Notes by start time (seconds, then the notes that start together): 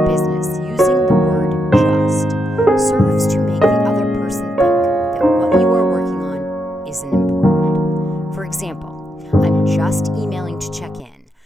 Already playing: D#3 F#3 A#3 F#4 D#5
0.79 F#4 C#5
1.10 D#3 F#3 A#3
1.72 G#2 D#3 C4 D#4 C5
2.58 A#4
2.67 C4 G#4
2.98 G#2 D#3 C4
3.62 A#2 G#3 C#4 G#4 D#5
4.58 F4 C#5
5.21 D#4 C5
5.52 F#3 A#3 C#4 F#4 C#5
7.12 F#3 A#3 C#4
7.43 D#3 F#3 A#3
9.33 G#2 D#3 C4